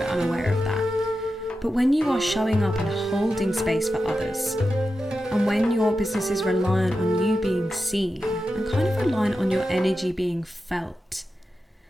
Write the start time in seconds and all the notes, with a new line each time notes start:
Already playing: C5
0.01 D4
0.08 C4
0.20 B3 B4
0.34 darbuka ka
0.46 A3 A4, darbuka dum
0.52 B3
0.60 A3, darbuka ka
0.72 darbuka tek
0.98 darbuka ka
1.11 darbuka ka
1.37 darbuka ka
1.50 darbuka tek
2.01 F3 F4, darbuka tek
2.27 G3 G4
2.40 darbuka ka
2.53 A3 A4, darbuka dum
2.66 darbuka ka
2.73 A3
2.78 G3 G4, darbuka tek
2.91 darbuka ka
3.04 darbuka ka
3.17 darbuka ka
3.31 A3 A4
3.44 B4, darbuka ka
3.56 A3 A4, darbuka tek
3.82 B4
4.09 C4 C5, darbuka tek
4.14 D4
4.21 C4 B4
4.46 A3 A4, darbuka ka
4.58 B3 B4, darbuka dum
4.70 C4 C5
4.98 D5, darbuka ka
5.11 C4 C5, darbuka ka
5.18 C4
5.25 C4 B4, darbuka ka
5.32 C4
5.39 C4
5.47 C4 D5, darbuka ka
5.52 C5
5.59 A3
5.64 A4, darbuka tek
5.77 A4, darbuka ka
5.89 darbuka ka
6.04 B4
6.13 G3 G4, darbuka tek
6.27 darbuka ka
6.41 A4, darbuka ka
6.61 B3 C5
6.67 B4, darbuka dum
6.79 darbuka ka
6.91 A3 A4, darbuka tek
7.05 darbuka ka
7.18 A3, darbuka ka
7.31 darbuka ka
7.44 B3 B4
7.57 darbuka ka
7.71 darbuka tek
8.21 A3 A4, darbuka tek
8.47 B3 B4
8.61 darbuka ka
8.73 C4 C5, darbuka dum
8.88 darbuka ka
8.99 B3 B4, darbuka tek
9.14 darbuka ka
9.25 B3, darbuka ka
9.39 darbuka ka
9.50 C4 C5
9.65 darbuka ka
9.78 G3, darbuka tek